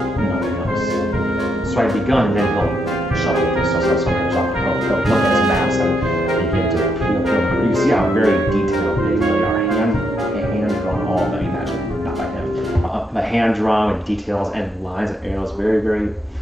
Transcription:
Already playing: euphonium C4, trumpet section G#4
0.16 tuba F2, euphonium C#4, trumpet section A#4, concert bass drum
0.40 french horn section A#3 C#4 F4, woodwind section F4 C#5, trumpet section C#5, snare
0.65 tuba F2, euphonium G#3, trumpet section C5, concert bass drum
0.87 french horn section A#3 C#4 F4, woodwind section F4 C#5, snare
1.12 tuba F2, trumpet section A#4, concert bass drum
1.37 french horn section A#3 C#4 F4, woodwind section F4 C#5, snare
1.63 tuba F2, euphonium A#3, concert bass drum
1.85 french horn section A#3 C#4 F4, woodwind section F4 C#5, snare
2.12 tuba E2, trumpet section A#4, concert bass drum
2.34 french horn section G3 C4 G4, woodwind section G4 C5, trumpet section G#4, snare
2.59 tuba E2, euphonium C4, trumpet section G4, concert bass drum
2.85 french horn section G3 C4 G4, trumpet section F4, woodwind section G4 C5, snare
3.09 tuba E2, euphonium C4, trumpet section G4, concert bass drum
3.33 french horn section G3 C4 G4, woodwind section G4 C5, trumpet section G#4, snare
3.56 tuba E2, trumpet section A#4, concert bass drum
3.80 french horn section G3 C4 G4, trumpet section G4, woodwind section G4 C5, snare
4.05 tuba F2, trumpet section G#4, concert bass drum
4.30 french horn section G#3 C4 F4, woodwind section G#4 C5, trumpet section C5, snare
4.54 tuba C2, trumpet section A#4, concert bass drum
4.80 french horn section G#3 C4 F4, woodwind section G#4 C5, snare
5.05 tuba F2, euphonium G#3, trumpet section G#4, concert bass drum, snare
5.29 french horn section G#3 C4 F4, woodwind section G#4 C5
5.53 tuba C2, euphonium C4, concert bass drum, snare
5.77 french horn section G#3 C4 F4, woodwind section G#4 C5
6.01 tuba E2, euphonium E4, trumpet section C5, concert bass drum
6.26 french horn section A#3 C4 G4, trumpet section A#4, woodwind section A#4 C5, snare
6.51 tuba E2, trumpet section G#4, concert bass drum
6.75 french horn section A#3 C4 G4, trumpet section G4, woodwind section A#4 C5, snare
6.99 tuba F2, euphonium C4, trumpet section G#4, concert bass drum
7.25 french horn section G#3 C4 G#4, woodwind section G#4 C5, trumpet section A#4, snare
7.48 tuba C2, euphonium F4, concert bass drum
7.73 french horn section G#3 C4 G#4, woodwind section G#4 C5, trumpet section C5, snare
7.98 tuba G2, euphonium E4, trumpet section E5, concert bass drum
8.21 french horn section A#3 C4 G4, woodwind section A#4 C5, trumpet section C#5, snare
8.46 tuba G2, euphonium G4, trumpet section C5, concert bass drum
8.70 french horn section A#3 C4 G4, woodwind section A#4 C5, trumpet section A#4, snare
8.96 tuba G#2, euphonium F4, trumpet section C5, concert bass drum
9.19 french horn section G#3 C4 F4, woodwind section G#4 F5, trumpet section C#5, snare
9.44 tuba G#2, euphonium D#4, concert bass drum
9.67 french horn section G#3 C4 F4, woodwind section G#4 F5, trumpet section C5, snare
9.93 tuba A#1, euphonium C#4, trumpet section A#4, concert bass drum
10.16 french horn section G3 C#4 F4, woodwind section G4 F5, trumpet section G#4, snare
10.41 tuba A#1, trumpet section G4, concert bass drum
10.66 french horn section G3 C#4 F4, trumpet section F4, woodwind section G4 F5, snare
10.91 tuba B1, euphonium D4, trumpet section G4, concert bass drum
11.15 french horn section G3 D4 F4, woodwind section G4 F5, trumpet section A4, snare
11.41 tuba C2, euphonium E4, trumpet section G#4, concert bass drum
11.64 french horn section A#3 C#4 E4, trumpet section G4, woodwind section A#4 E5, snare
11.89 tuba F2, trumpet section F4, euphonium G#4, concert bass drum
12.14 french horn section G#3 C4 F4, woodwind section G#4 F5, snare
12.39 tuba C2, euphonium G4, concert bass drum
12.63 french horn section G#3 C4 F4, euphonium F4, woodwind section G#4 F5, snare

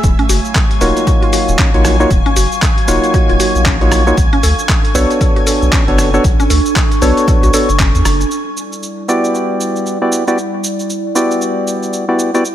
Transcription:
0.04 analog synth bass D#1, ambient pad F#3 F5 C#6, string machine G#5 G#6, kick, closed hi-hat, shaker
0.19 synth arpeggio sound C#4, closed hi-hat
0.29 analog synth bass F#1, synth arpeggio sound F#4, open hi-hat, shaker
0.45 shaker
0.55 kick, clap, closed hi-hat, shaker
0.71 closed hi-hat
0.81 analog synth bass D#1, synth stab A#3 D#4 F4 F#4 C#5, synth arpeggio sound A#4, open hi-hat, shaker
0.97 closed hi-hat, shaker
1.07 synth arpeggio sound F#4, kick, closed hi-hat, shaker
1.22 synth arpeggio sound F4, closed hi-hat
1.33 synth arpeggio sound F#4, open hi-hat, shaker
1.48 analog synth bass D#1, shaker
1.59 synth arpeggio sound C#4, kick, clap, closed hi-hat, shaker
1.74 analog synth bass A#1, synth stab A#3 D#4 F4 F#4 C#5, closed hi-hat
1.85 cross-stick, open hi-hat, shaker
2.00 synth stab A#3 D#4 F4 F#4 C#5, shaker
2.10 analog synth bass D#1, kick, closed hi-hat, shaker
2.26 synth arpeggio sound C#4, closed hi-hat
2.36 analog synth bass F#1, synth arpeggio sound F#4, open hi-hat, shaker
2.52 shaker
2.62 kick, clap, closed hi-hat, shaker
2.78 closed hi-hat
2.88 analog synth bass D#1, synth stab A#3 D#4 F4 F#4 C#5, synth arpeggio sound A#4, open hi-hat, shaker
3.04 closed hi-hat, shaker
3.14 synth arpeggio sound F#4, kick, closed hi-hat, shaker
3.29 analog synth bass D#1, synth arpeggio sound F4, closed hi-hat
3.40 synth arpeggio sound F#4, open hi-hat, shaker
3.55 analog synth bass A#1, shaker
3.66 synth arpeggio sound C#4, kick, clap, closed hi-hat, shaker
3.81 synth stab A#3 D#4 F4 F#4 C#5, closed hi-hat
3.92 cross-stick, open hi-hat, shaker
4.07 synth stab A#3 D#4 F4 F#4 C#5, shaker
4.17 analog synth bass B1, ambient pad D4 A4, kick, closed hi-hat, shaker
4.33 synth arpeggio sound C#4, closed hi-hat
4.43 analog synth bass D2, synth arpeggio sound A4, open hi-hat, shaker
4.59 shaker
4.69 kick, clap, closed hi-hat, shaker
4.85 closed hi-hat
4.95 analog synth bass B1, synth stab B3 D4 F#4 A4 C#5, synth arpeggio sound B4, open hi-hat, shaker
5.11 closed hi-hat, shaker
5.21 synth arpeggio sound A4, kick, closed hi-hat, shaker
5.36 synth arpeggio sound F#4, closed hi-hat
5.47 synth arpeggio sound A4, open hi-hat, shaker
5.62 analog synth bass B1, shaker
5.73 synth arpeggio sound C#4, kick, clap, closed hi-hat, shaker
5.88 analog synth bass F#1, synth stab B3 D4 F#4 A4 C#5, closed hi-hat
5.98 cross-stick, open hi-hat, shaker
6.14 synth stab B3 D4 F#4 A4 C#5, shaker
6.24 analog synth bass B1, ambient pad C#6, kick, closed hi-hat, shaker
6.40 synth arpeggio sound C#4, closed hi-hat, shaker
6.50 analog synth bass D2, synth arpeggio sound A4, open hi-hat, shaker
6.66 shaker
6.76 kick, clap, closed hi-hat, shaker
6.92 closed hi-hat, shaker
7.02 analog synth bass B1, synth stab B3 D4 F#4 A4 C#5, synth arpeggio sound B4, open hi-hat, shaker
7.17 closed hi-hat, shaker
7.28 synth arpeggio sound A4, kick, closed hi-hat, shaker
7.43 analog synth bass B1, synth arpeggio sound F#4, closed hi-hat, shaker
7.53 synth stab B3 D4 F#4 A4 C#5, synth arpeggio sound A4, open hi-hat, shaker
7.69 analog synth bass F#1, closed hi-hat, shaker
7.79 synth arpeggio sound C#4, kick, clap, closed hi-hat, shaker
7.95 analog synth bass E2, closed hi-hat, shaker
8.05 analog synth bass F#1, cross-stick, open hi-hat, shaker
8.21 closed hi-hat, shaker
8.31 ambient pad G3 E4 D5 F#5, shaker
8.57 shaker
8.72 shaker
8.83 shaker
9.08 synth stab B3 E4 F#4 G4 D5, shaker
9.24 shaker
9.35 shaker
9.61 shaker
9.76 shaker
9.86 shaker
10.02 synth stab B3 E4 F#4 G4 D5
10.12 shaker
10.27 synth stab B3 E4 F#4 G4 D5, shaker
10.38 shaker
10.64 shaker
10.79 shaker
10.90 shaker
11.15 synth stab B3 E4 F#4 G4 D5, shaker
11.31 shaker
11.41 shaker
11.67 shaker
11.83 shaker
11.93 shaker
12.08 synth stab B3 E4 F#4 G4 D5
12.19 shaker
12.34 synth stab B3 E4 F#4 G4 D5, shaker
12.45 ambient pad A3 G#4, shaker

